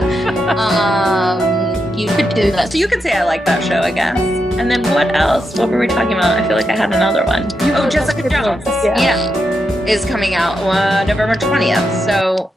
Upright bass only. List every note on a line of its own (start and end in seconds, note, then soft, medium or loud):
0.02 0.30 A1 medium
0.36 0.64 A1 loud
0.70 0.99 A1 medium
1.05 1.34 A1 medium
1.41 1.69 A1 loud
1.75 2.03 A1 loud
2.09 2.44 A1 loud
2.44 3.00 B1 loud
3.13 3.41 B1 medium
3.46 3.75 B1 medium
3.82 4.10 B1 loud
4.16 4.45 B1 loud
4.51 4.80 B1 loud
4.85 5.14 B1 loud
5.20 5.77 D2 loud
5.88 6.17 D2 loud
6.22 6.51 D2 loud
6.57 6.86 D2 medium
6.91 7.20 D2 loud
7.27 7.55 D2 medium
7.62 7.90 D2 loud
7.96 8.24 A1 loud
8.30 8.59 B1 loud
8.66 8.94 B1 medium
9.00 9.28 B1 loud
9.35 9.63 B1 loud
9.69 9.97 B1 loud
10.03 10.32 B1 loud
10.38 10.66 B1 loud
10.72 11.01 G#1 loud
11.07 11.35 A1 medium
11.42 11.70 A1 loud
11.76 12.05 A1 medium
12.10 12.21 A1 loud